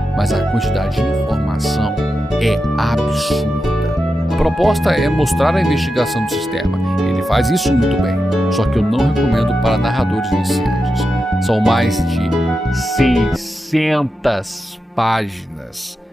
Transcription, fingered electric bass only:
0.00 0.50 F#1 medium
0.63 0.90 F#1 medium
0.97 1.23 C#2 medium
1.31 1.84 D2 medium
1.97 2.24 D2 medium
2.30 2.57 A1 medium
2.64 3.17 D2 loud
3.30 3.57 D2 medium
3.64 3.91 A1 medium
3.97 4.51 E2 loud
4.64 4.91 E2 medium
4.97 5.24 B1 medium
5.31 5.85 E2 loud
6.65 7.18 F#2 loud
7.32 7.45 C#2 medium
7.65 7.92 C#2 medium
7.99 8.52 F#2 loud
8.65 8.79 C#2 medium
8.99 9.25 C#2 medium
9.32 9.85 B1 loud
9.99 10.12 F#2 loud
10.32 10.59 F#2 medium
10.65 11.19 B1 loud
11.32 11.46 F#2 medium
11.65 11.92 F#2 medium
11.99 12.52 E2 loud
12.65 12.79 B1 medium
12.98 13.25 B1 medium
13.32 13.36 E2 loud

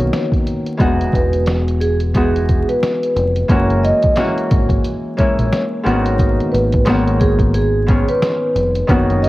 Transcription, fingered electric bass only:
0.80 1.06 E1 loud
1.13 2.64 E1 loud
3.16 3.42 F1 medium
3.50 3.91 F#1 loud
4.51 4.77 G#1 medium
5.39 5.49 A#1 medium
5.86 6.38 G#1 loud
6.53 8.04 G#1 loud
8.55 8.81 F1 medium
8.89 9.28 F#1 loud

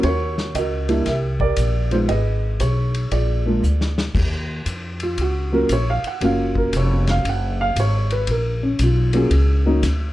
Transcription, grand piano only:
0.04 0.56 F#4 medium
0.04 0.56 A#4 medium
0.04 0.52 C#5 medium
0.55 1.04 F#4 medium
0.55 1.04 A#4 medium
0.55 1.03 D#5 medium
0.89 1.05 G3 medium
0.89 1.05 A#3 medium
0.89 1.05 D4 medium
0.89 1.05 E4 medium
1.06 1.41 G4 medium
1.06 1.41 A#4 medium
1.06 1.14 E5 medium
1.41 2.06 G4 medium
1.41 2.06 A#4 medium
1.41 1.94 D5 medium
1.91 2.07 G#3 medium
1.91 2.08 B3 soft
1.91 2.08 D#4 soft
1.91 2.08 F4 medium
1.91 1.97 C5 medium
2.09 2.60 G#4 medium
2.09 3.09 B4 medium
2.09 2.62 D#5 medium
2.61 3.09 G#4 medium
2.61 3.14 C#5 medium
3.12 3.46 F4 soft
3.12 4.12 G#4 soft
3.12 3.94 D5 medium
3.46 3.62 G#3 medium
3.46 3.62 A#3 medium
3.46 3.62 D4 soft
3.46 3.62 F4 medium
5.03 5.19 F4 medium
5.21 5.53 F#4 medium
5.52 5.68 F#3 medium
5.52 5.68 A#3 medium
5.52 5.68 C#4 medium
5.52 5.69 F4 medium
5.52 5.70 A#4 medium
5.73 5.88 C#5 medium
5.90 6.05 F5 medium
6.07 6.23 F#5 medium
6.21 7.66 F#3 medium
6.21 7.66 A#3 medium
6.21 7.66 C#4 medium
6.21 7.66 F4 medium
6.21 6.56 F5 medium
6.57 6.74 A#4 medium
6.77 7.08 C#5 medium
7.10 7.26 F5 medium
7.29 7.60 F#5 medium
7.61 7.77 F5 medium
7.80 8.11 C#5 medium
8.12 8.28 B4 medium
8.30 8.62 A#4 medium
8.63 8.80 C#4 medium
8.83 9.13 F4 medium
9.13 9.29 F#3 medium
9.13 9.29 A#3 medium
9.13 9.30 C#4 medium
9.13 9.30 F4 medium
9.13 9.63 G#4 medium
9.66 9.81 F#3 medium
9.66 9.81 A#3 medium
9.66 9.82 C#4 medium
9.66 9.82 D#4 medium

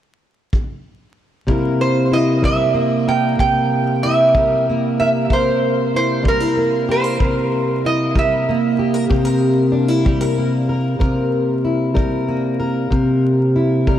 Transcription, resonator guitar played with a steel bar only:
1.81 2.13 C5 medium
2.13 2.45 D#5 medium
2.45 3.08 E5 medium
3.09 3.39 G5 medium
3.40 4.03 G5 loud
4.03 4.98 E5 medium
5.00 5.08 E5 medium
5.33 5.95 C5 medium
5.96 6.24 C5 medium
6.28 6.86 A#4 medium
6.91 7.81 C5 medium
7.86 8.18 D#5 medium
8.19 8.84 E5 medium

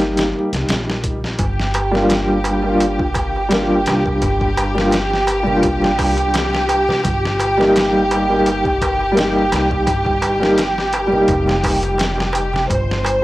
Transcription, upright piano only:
0.00 1.36 G3 medium
0.00 1.37 A#3 medium
0.00 1.39 D#4 medium
0.00 1.41 G4 medium
1.91 2.59 G3 medium
1.91 2.60 A#3 medium
1.91 2.60 D4 medium
1.96 2.61 F4 medium
2.63 2.94 G3 medium
2.63 2.94 A#3 medium
2.63 2.95 D4 medium
2.68 2.96 F4 medium
3.49 4.70 G3 medium
3.49 4.72 A#3 medium
3.55 4.74 D4 medium
3.55 4.75 F4 medium
4.75 4.93 G3 medium
4.75 4.94 A#3 medium
4.75 4.95 D4 medium
4.80 4.96 F4 medium
5.43 7.01 G3 medium
5.43 7.02 A#3 medium
5.50 7.04 D4 medium
5.50 7.06 F4 medium
7.57 8.24 G3 medium
7.57 8.25 A#3 medium
7.57 8.26 D#4 medium
7.62 8.27 G4 medium
8.29 8.59 G3 medium
8.29 8.59 A#3 medium
8.29 8.60 D#4 medium
8.33 8.61 G4 medium
9.12 10.34 G3 medium
9.12 10.36 A#3 medium
9.18 10.38 D#4 medium
9.18 10.39 G4 medium
10.40 10.58 G3 medium
10.40 10.59 A#3 medium
10.40 10.59 D#4 medium
10.44 10.60 G4 medium
11.07 12.65 G3 medium
11.07 12.67 A#3 medium
11.13 12.68 D#4 medium
11.13 12.70 G4 medium

